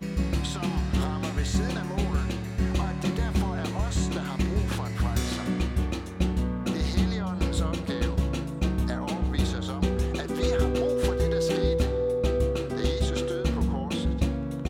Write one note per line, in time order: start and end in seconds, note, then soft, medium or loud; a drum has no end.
0.00 0.30 E3 medium
0.00 0.13 G3 medium
0.00 0.13 C#4 medium
0.00 0.13 E4 medium
0.00 ride soft
0.16 0.58 F#3 medium
0.16 0.58 A3 medium
0.16 0.58 C#4 medium
0.16 kick medium
0.16 ride soft
0.33 0.91 D3 medium
0.33 kick medium
0.33 cross-stick medium
0.33 ride soft
0.62 0.89 F#3 medium
0.62 0.89 A3 medium
0.62 0.89 C#4 medium
0.62 cross-stick medium
0.62 ride soft
0.77 kick medium
0.77 ride soft
0.93 1.51 A2 medium
0.93 1.49 F#3 medium
0.93 1.50 A3 soft
0.93 1.50 C#4 medium
0.93 kick medium
0.93 cross-stick medium
0.93 ride soft
1.23 cross-stick medium
1.23 ride soft
1.37 kick medium
1.37 ride soft
1.54 2.11 D3 medium
1.54 1.94 F#3 medium
1.54 1.95 A3 medium
1.54 1.95 C#4 medium
1.54 kick medium
1.54 ride soft
1.69 cross-stick medium
1.83 ride soft
1.98 2.54 F#3 medium
1.98 2.55 A3 medium
1.98 2.55 C#4 medium
1.98 kick medium
1.98 cross-stick medium
1.98 ride soft
2.14 2.72 A2 medium
2.14 kick medium
2.14 ride soft
2.30 cross-stick medium
2.44 ride soft
2.58 3.00 F#3 medium
2.58 3.00 A3 medium
2.58 3.00 C#4 medium
2.58 kick medium
2.58 ride soft
2.74 3.32 D3 medium
2.74 kick medium
2.74 cross-stick medium
2.74 ride soft
3.04 3.30 F#3 soft
3.04 3.30 A3 soft
3.04 3.31 C#4 medium
3.04 cross-stick medium
3.04 ride soft
3.18 kick medium
3.18 ride soft
3.35 3.93 A2 medium
3.35 3.91 F#3 medium
3.35 3.91 A3 medium
3.35 3.91 C#4 medium
3.35 kick medium
3.35 cross-stick medium
3.35 ride soft
3.64 cross-stick medium
3.64 ride soft
3.79 kick medium
3.79 ride soft
3.95 4.53 D3 medium
3.95 4.36 F#3 medium
3.95 4.36 A3 soft
3.95 4.36 C#4 medium
3.95 kick medium
3.95 ride soft
4.11 cross-stick medium
4.25 ride soft
4.39 4.96 F#3 medium
4.39 4.96 A3 medium
4.39 4.96 C#4 medium
4.39 kick medium
4.39 cross-stick medium
4.39 ride soft
4.56 5.13 A2 medium
4.56 kick medium
4.56 ride soft
4.71 cross-stick medium
4.85 ride soft
5.00 5.41 F#3 soft
5.00 5.41 A3 soft
5.00 5.41 D4 medium
5.00 kick medium
5.00 ride soft
5.16 5.73 B2 medium
5.16 kick medium
5.16 crash medium
5.31 cross-stick medium
5.45 5.64 F#3 medium
5.45 5.64 A3 medium
5.45 5.64 D4 medium
5.45 closed hi-hat soft
5.60 kick medium
5.60 cross-stick medium
5.76 6.34 F#2 medium
5.76 6.17 F#3 medium
5.76 6.17 A3 soft
5.76 6.18 D4 medium
5.76 kick medium
5.76 closed hi-hat medium
5.92 cross-stick medium
5.92 closed hi-hat soft
6.06 closed hi-hat soft
6.20 6.62 F#3 medium
6.20 6.62 A3 medium
6.20 6.62 D4 medium
6.20 kick medium
6.20 cross-stick medium
6.20 closed hi-hat soft
6.36 6.94 B2 medium
6.36 kick medium
6.36 closed hi-hat medium
6.66 6.92 F#3 medium
6.66 6.92 A3 medium
6.66 6.92 D4 medium
6.66 cross-stick medium
6.66 closed hi-hat soft
6.81 kick medium
6.97 7.55 F#2 medium
6.97 7.38 F#3 medium
6.97 7.38 A3 soft
6.97 7.38 D4 medium
6.97 kick medium
6.97 cross-stick medium
6.97 closed hi-hat medium
7.26 closed hi-hat soft
7.41 7.82 E3 medium
7.41 7.82 A3 medium
7.41 7.82 C#4 medium
7.41 kick medium
7.41 cross-stick medium
7.57 8.15 F#2 medium
7.57 kick medium
7.57 closed hi-hat medium
7.73 cross-stick medium
7.73 closed hi-hat soft
7.87 8.13 E3 medium
7.87 8.13 A3 medium
7.87 8.13 C#4 medium
7.87 closed hi-hat soft
8.01 kick medium
8.01 cross-stick medium
8.17 8.75 C#3 medium
8.17 8.58 E3 medium
8.17 8.58 A3 medium
8.17 8.58 C#4 medium
8.17 kick medium
8.17 closed hi-hat medium
8.33 cross-stick medium
8.47 closed hi-hat soft
8.61 9.03 F#3 medium
8.61 9.03 A3 medium
8.61 9.03 D#4 medium
8.61 kick medium
8.61 cross-stick medium
8.78 9.35 B2 medium
8.78 kick medium
8.78 closed hi-hat medium
9.07 9.33 F#3 medium
9.07 9.34 A3 medium
9.07 9.34 D#4 medium
9.07 cross-stick medium
9.07 closed hi-hat soft
9.22 kick medium
9.38 9.96 F#2 medium
9.38 9.79 F#3 medium
9.38 9.79 A3 medium
9.38 9.80 D#4 medium
9.38 kick medium
9.38 cross-stick medium
9.38 closed hi-hat medium
9.68 closed hi-hat soft
9.82 10.23 B3 medium
9.82 10.24 D4 medium
9.82 10.24 G4 medium
9.82 kick medium
9.82 cross-stick medium
9.99 10.56 E3 medium
9.99 kick medium
9.99 closed hi-hat medium
10.14 cross-stick medium
10.28 10.54 B3 medium
10.28 10.54 D4 medium
10.28 10.55 G4 medium
10.28 closed hi-hat soft
10.43 kick medium
10.43 cross-stick medium
10.59 11.17 B2 medium
10.59 11.00 B3 medium
10.59 11.00 D4 medium
10.59 11.00 G4 medium
10.59 kick medium
10.59 closed hi-hat medium
10.75 cross-stick medium
10.75 closed hi-hat soft
10.89 closed hi-hat soft
11.03 11.44 B3 medium
11.03 11.44 D4 medium
11.03 11.45 G4 medium
11.03 kick medium
11.03 cross-stick medium
11.03 closed hi-hat soft
11.19 11.77 E3 medium
11.19 kick medium
11.19 closed hi-hat medium
11.49 11.67 B3 medium
11.49 11.67 D4 medium
11.49 11.68 G4 medium
11.49 cross-stick medium
11.49 closed hi-hat soft
11.63 kick medium
11.80 12.37 B2 medium
11.80 12.20 B3 medium
11.80 12.20 D4 medium
11.80 12.21 G4 medium
11.80 kick medium
11.80 cross-stick medium
11.80 closed hi-hat medium
12.09 closed hi-hat soft
12.24 12.65 B3 medium
12.24 12.65 E4 medium
12.24 12.65 G4 medium
12.24 kick medium
12.24 cross-stick medium
12.40 12.97 C#3 medium
12.40 kick medium
12.40 closed hi-hat medium
12.55 cross-stick medium
12.55 closed hi-hat soft
12.69 12.88 B3 medium
12.69 12.88 E4 medium
12.69 12.88 G4 medium
12.69 closed hi-hat soft
12.84 kick medium
12.84 cross-stick medium
13.00 13.58 C#3 medium
13.00 13.41 B3 medium
13.00 13.41 E4 medium
13.00 13.41 G4 medium
13.00 kick medium
13.00 closed hi-hat medium
13.16 cross-stick medium
13.30 closed hi-hat soft
13.44 13.85 E3 medium
13.44 13.86 A#3 medium
13.44 13.86 C#4 medium
13.44 kick medium
13.44 cross-stick medium
13.61 14.18 F#2 medium
13.61 kick medium
13.61 closed hi-hat medium
13.90 14.16 E3 soft
13.90 14.16 A#3 medium
13.90 14.17 C#4 medium
13.90 cross-stick medium
13.90 closed hi-hat soft
14.05 kick medium
14.21 14.69 C#3 medium
14.21 14.62 E3 soft
14.21 14.62 A#3 medium
14.21 14.62 C#4 medium
14.21 kick medium
14.21 cross-stick medium
14.21 closed hi-hat medium
14.51 closed hi-hat soft
14.65 kick medium
14.65 cross-stick medium